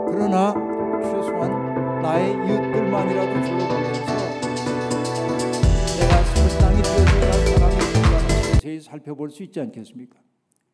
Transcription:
Already playing: ambient pad E4 A4 B4 E5 F#5, string section A4 A5
0.07 kalimba E4, shaker
0.21 grand piano A3 E4 G4 A4 F#5, shaker
0.31 ambient pad B5, shaker
0.55 grand piano A3 E4 G4 A4 D5, kalimba E4, shaker
0.69 kalimba E4, shaker
0.79 grand piano A3 E4 G4 A4 D5, shaker
0.93 kalimba E4
1.04 grand piano A3 E4 G4 A4 D5, shaker
1.18 shaker
1.28 kalimba E4, shaker
1.42 grand piano C3 E4 G4 B4 C5
1.52 ambient pad C4, shaker
1.66 shaker
1.76 grand piano C3 E4 G4 B4 C5, tambourine, shaker
1.88 ambient pad G4, tambourine
2.01 shaker
2.14 grand piano C3 E4 G4 B4 C5, tambourine, shaker
2.25 tambourine, shaker
2.39 tambourine
2.49 grand piano C3 E4 G4 B4 C5, ambient pad D5, shaker
2.62 tambourine, shaker
2.73 grand piano C3 E4 G4 B4 C5, tambourine, shaker
2.87 tambourine
2.97 grand piano C3 E4 G4 B4 C5, shaker
3.11 tambourine, shaker
3.21 tambourine, shaker
3.35 grand piano C3 E4 G4 B4 C5, tambourine
3.46 shaker
3.59 tambourine, shaker
3.69 grand piano B2 D4 F#4 A4 B4, ambient pad B3, tambourine, shaker
3.84 tambourine
3.94 shaker
4.08 grand piano B2 D4 F#4 A4 E5, tambourine, shaker
4.18 tambourine, shaker
4.32 ambient pad F#4, tambourine
4.42 grand piano B2 D4 F#4 A4 B4, shaker
4.56 ambient pad B4, tambourine, shaker
4.66 grand piano B2 D4 F#4 A4 B4, tambourine, swell, shaker
4.81 tambourine
4.91 grand piano B2 D4 F#4 A4 B4, shaker
5.04 tambourine, shaker
5.15 tambourine, shaker
5.29 grand piano B2 D4 F#4 A4 B4, tambourine
5.39 shaker
5.53 tambourine, shaker
5.63 fm bass E2, grand piano E3 G4 B4 D5 E5, ambient pad E4, string section E4 E5, kick, closed hi-hat, tambourine, crash, shaker
5.77 tambourine, shaker
5.87 closed hi-hat, open hi-hat, shaker
6.01 fm bass E1, grand piano E3 G4 B4 D5 G5, closed hi-hat, tambourine, shaker
6.11 kick, snare, clap, closed hi-hat, tambourine, shaker
6.26 tambourine, shaker
6.36 fm bass D2, grand piano E3 G4 B4 D5 E5, closed hi-hat, open hi-hat, shaker
6.40 ambient pad F#5
6.49 closed hi-hat, tambourine, shaker
6.60 fm bass B1, grand piano E3 G4 B4 D5 E5, kick, closed hi-hat, tambourine, shaker
6.74 fm bass E2, tambourine
6.84 grand piano E3 G4 B4 D5 E5, closed hi-hat, open hi-hat, shaker
6.98 fm bass E2, closed hi-hat, tambourine, shaker
7.08 kick, snare, clap, closed hi-hat, open hi-hat, tambourine, shaker
7.22 fm bass E2, grand piano A3 G4 A4 D5 E5, kalimba B4, tambourine, shaker
7.32 fm bass A1, ambient pad A4, closed hi-hat, open hi-hat, shaker
7.46 kalimba G4, closed hi-hat, tambourine, shaker
7.56 fm bass A1, grand piano A3 G4 A4 D5 E5, kick, closed hi-hat, tambourine, shaker
7.71 snare, tambourine, shaker
7.81 kalimba E4, snare, clap, closed hi-hat, open hi-hat, shaker
7.94 fm bass A2, grand piano A3 G4 A4 D5 G5, ambient pad E5, snare, closed hi-hat, tambourine, shaker
8.05 kick, snare, clap, closed hi-hat, tambourine, shaker
8.16 ambient pad B5, tambourine, shaker
8.29 fm bass G1, grand piano A3 G4 A4 D5 E5, kalimba E4, closed hi-hat, open hi-hat, shaker
8.43 kalimba E4, closed hi-hat, tambourine, shaker
8.53 fm bass E2, grand piano A3 G4 A4 D5 E5, kick, closed hi-hat, tambourine, shaker

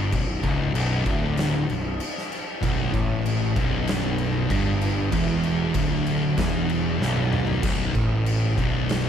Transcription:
Already playing: distorted electric guitar G2
0.12 picked electric bass B0, distorted electric guitar B1, kick, crash
0.43 picked electric bass C#1, distorted electric guitar C#2, kick, crash
0.74 picked electric bass B0, distorted electric guitar B1, crash
1.06 picked electric bass D1, distorted electric guitar D2, kick, crash
1.37 snare, crash
1.69 picked electric bass B0, distorted electric guitar B1, crash
2.00 crash
2.18 snare
2.32 crash
2.61 picked electric bass B0, distorted electric guitar B1, kick, crash
2.93 picked electric bass A1, distorted electric guitar A2, kick, crash
3.26 crash
3.56 picked electric bass B0, distorted electric guitar B1, kick, crash
3.87 snare, crash
4.18 crash
4.50 picked electric bass G1, distorted electric guitar G2, kick, crash
4.81 crash
5.12 picked electric bass E1, distorted electric guitar E2, kick, crash
5.43 crash
5.74 picked electric bass D1, distorted electric guitar D2, kick, crash
6.06 crash
6.38 picked electric bass E1, distorted electric guitar E2, kick, snare, crash
6.69 crash
7.00 picked electric bass B0, distorted electric guitar B1, snare
7.17 high tom
7.33 mid tom
7.47 floor tom
7.63 picked electric bass B0, distorted electric guitar B1, kick, crash
7.95 picked electric bass A1, distorted electric guitar A2, kick, crash
8.26 crash
8.58 picked electric bass B0, distorted electric guitar B1, kick, crash
8.89 snare, crash

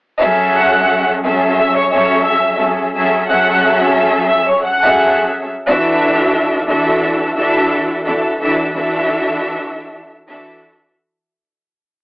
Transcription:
0.20 string section F#3 C#4 G#4 A4 E5
0.55 violin section F#5 F#6
1.23 string section F#3 C#4 G#4 A4 E5
1.59 violin section E5 E6
1.76 violin section C#5 C#6
1.91 string section F#3 C#4 G#4 A4 E5, violin section C#5 C#6
2.25 violin section E5 E6
2.59 string section F#3 C#4 G#4 A4 E5
2.94 string section F#3 C#4 G#4 A4 E5
3.29 string section F#3 C#4 G#4 A4 E5, violin section F#5 F#6
4.28 violin section E5 E6
4.49 violin section C#5 C#6
4.64 violin section F#5 F#6
4.82 string section F#3 C#4 G#4 A4 E5
5.67 string section E3 D4 F#4 A4 E5
6.68 string section E3 D4 F#4 A4 E5
7.36 string section E3 D4 F#4 A4 E5
8.05 string section E3 D4 F#4 A4 E5
8.39 string section E3 D4 F#4 A4 E5
8.73 string section E3 D4 F#4 A4 E5
10.29 string section E3 D4 F#4 A4 E5

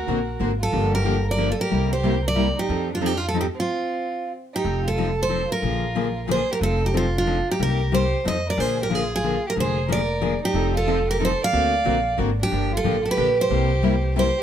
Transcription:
Already playing: violin F#4, steel-string acoustic guitar A#4
0.07 upright bass A#1, steel-string acoustic guitar D3 A#3 C4 F#4 A#4 C5
0.39 upright bass G#1, steel-string acoustic guitar D3 A#3 C4 F#4 A#4 C5
0.60 violin F4, steel-string acoustic guitar A4
0.72 upright bass G1, steel-string acoustic guitar D3 F3 A#3 D4 G4
0.93 violin G4, steel-string acoustic guitar A#4
1.05 steel-string acoustic guitar D3 F3 A#3 D4 G4
1.28 violin A#4, steel-string acoustic guitar D5
1.37 steel-string acoustic guitar D3 F3 A#3 D4 G4
1.50 violin F4, steel-string acoustic guitar A4
1.59 violin G4, steel-string acoustic guitar A#4
1.71 upright bass C2, steel-string acoustic guitar C3 G3 A#3 E4 G4
1.92 violin G4, steel-string acoustic guitar C5
2.03 steel-string acoustic guitar C3 G3 A#3 E4 G4
2.26 violin A#4, steel-string acoustic guitar D5
2.35 steel-string acoustic guitar C3 G3 A#3 E4 G4
2.58 violin D#4, steel-string acoustic guitar G4
2.69 upright bass F2, steel-string acoustic guitar F3 C4 D#4 A4
2.92 violin D4, steel-string acoustic guitar F4
3.01 steel-string acoustic guitar F3 C4 D#4 A4, violin D#4
3.06 steel-string acoustic guitar G4
3.14 violin D4, steel-string acoustic guitar F4
3.24 violin F4
3.28 steel-string acoustic guitar A4
3.34 steel-string acoustic guitar F3 C4 D#4 A4, violin D#4
3.41 steel-string acoustic guitar G4
3.54 violin C4
3.60 steel-string acoustic guitar F4
4.53 violin D#4, steel-string acoustic guitar G4
4.64 upright bass F1, steel-string acoustic guitar F3 C4 D#4 A4
4.84 violin F4, steel-string acoustic guitar A4
4.98 steel-string acoustic guitar F3 C4 D#4 A4
5.19 violin A4, steel-string acoustic guitar C5
5.29 steel-string acoustic guitar F3 C4 D#4 A4
5.49 violin F4, steel-string acoustic guitar A#4
5.62 upright bass A#1, steel-string acoustic guitar D3 F3 A#3 D4 G#4
5.95 steel-string acoustic guitar D3 F3 A#3 D4 G#4
6.28 steel-string acoustic guitar D3 F3 A#3 D4 G#4 C5, violin G#4
6.51 violin G4, steel-string acoustic guitar A#4
6.61 upright bass F1, steel-string acoustic guitar F3 C4 D#4 A4, violin F4
6.84 violin D#4, steel-string acoustic guitar G4
6.94 steel-string acoustic guitar F3 C4 D#4 F4 A4, violin C4
7.17 violin D4, steel-string acoustic guitar F4
7.26 steel-string acoustic guitar F3 C4 D#4 A4
7.50 violin D#4, steel-string acoustic guitar G4
7.59 upright bass C2, steel-string acoustic guitar C3 G3 A#3 D#4 G4, violin G4
7.63 steel-string acoustic guitar A#4
7.92 steel-string acoustic guitar C3 G3 A#3 D#4 G4 C5, violin G4
8.25 upright bass F2, steel-string acoustic guitar F3 C4 D#4 A4 D#5, violin C5
8.49 violin A#4, steel-string acoustic guitar D5
8.57 upright bass A#1, steel-string acoustic guitar D3 F3 A#3 D4 G#4 C5, violin G#4
8.82 violin G4, steel-string acoustic guitar A#4
8.90 steel-string acoustic guitar D3 F3 A#3 D4 G#4, violin F4
8.95 steel-string acoustic guitar G#4
9.14 violin F4, steel-string acoustic guitar G#4
9.24 steel-string acoustic guitar D3 F3 A#3 D4 G#4
9.47 violin G4, steel-string acoustic guitar A#4
9.56 upright bass F1, steel-string acoustic guitar D3 F3 A#3 D4 G#4, violin G#4
9.60 steel-string acoustic guitar C5
9.88 steel-string acoustic guitar D3 F3 A#3 D4 G#4, violin A#4
9.92 steel-string acoustic guitar D5
10.21 steel-string acoustic guitar D3 F3 A#3 D4 G#4
10.43 violin D#4, steel-string acoustic guitar G4
10.54 upright bass F1, steel-string acoustic guitar F3 C4 D#4 A4
10.76 violin F4, steel-string acoustic guitar A4
10.87 steel-string acoustic guitar F3 C4 D#4 A4
11.10 violin G4, steel-string acoustic guitar A#4
11.20 steel-string acoustic guitar F3 C4 D#4 A4, violin A4
11.25 steel-string acoustic guitar C5
11.42 violin D5, steel-string acoustic guitar F5
11.52 upright bass D2, steel-string acoustic guitar D3 A#3 C4 F#4 A#4 C5
11.85 upright bass A#1, steel-string acoustic guitar D3 A#3 C4 F#4 A#4 C5
12.18 upright bass G#1, steel-string acoustic guitar D3 A#3 C4 F#4 A#4 C5
12.40 violin D4, steel-string acoustic guitar G4
12.51 upright bass G1, steel-string acoustic guitar D3 F3 A#3 D4 G4
12.72 violin F4
12.77 steel-string acoustic guitar A4
12.84 upright bass A1, steel-string acoustic guitar D3 F3 A#3 D4 G4
13.02 violin F4, steel-string acoustic guitar A4
13.07 violin G4, steel-string acoustic guitar B4
13.16 upright bass A#1, steel-string acoustic guitar D3 F3 A#3 D4 G4
13.38 violin G4, steel-string acoustic guitar C5
13.50 upright bass C2, steel-string acoustic guitar C3 G3 A#3 E4 G4
13.82 steel-string acoustic guitar C3 G3 A#3 E4 G4
14.16 steel-string acoustic guitar C3 G3 A#3 E4 G4 C5, violin G4
14.38 violin G4

